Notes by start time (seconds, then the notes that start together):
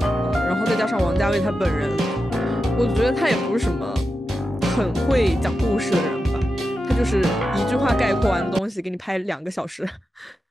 0.00 A#1 C#3 A#3 C4 G4 D#5, kick, closed hi-hat
0.33 C#3 A#3 C4 D#4 F5, kick, closed hi-hat
0.66 A#3 C#4 G4 C5, snare, closed hi-hat
0.99 G1 C#5, kick, closed hi-hat
1.16 kick
1.33 closed hi-hat
1.48 G#4
1.65 G#1, kick, closed hi-hat
1.81 G4
1.98 A#3 C#4 G4 C5, snare, closed hi-hat
2.16 A#1
2.30 A1 C#3 A#3 C4 F4 G4, closed hi-hat
2.48 G#4
2.62 A#1 C#3 A#3 C4 G4, kick, closed hi-hat
2.96 C#3 A#3 C4 G4, kick, closed hi-hat
3.29 A#3 C#4 G4 C5, snare, closed hi-hat
3.63 F4, kick, closed hi-hat
3.96 kick, closed hi-hat
4.29 G1, closed hi-hat
4.61 A#1 A#3 C#4 G4 C5, snare, closed hi-hat
4.93 D#2 C#3 G3 C4 F4 A#4, closed hi-hat
5.11 G#4, kick
5.26 G4, kick, closed hi-hat
5.45 snare
5.59 C#3 G3 C4 F4, kick, closed hi-hat
5.92 G3 C#4 F4 C5, snare, closed hi-hat
6.25 kick, closed hi-hat
6.42 kick
6.58 G4, closed hi-hat
6.77 F4
6.90 C2, kick, closed hi-hat
7.10 G4
7.23 A1 C#3 A3 B3 E4 G#4 A4 C#5, snare, closed hi-hat
7.41 B1 B4
7.56 G1 C#3 A3 B3 G#4, closed hi-hat
7.74 C#5
7.88 G#1 C3 G#3 A#3 G4 D#5, kick, closed hi-hat
8.07 snare
8.22 C3 G#3 A#3 F5 G5, kick, closed hi-hat
8.42 F4
8.55 A#3 D#4, closed hi-hat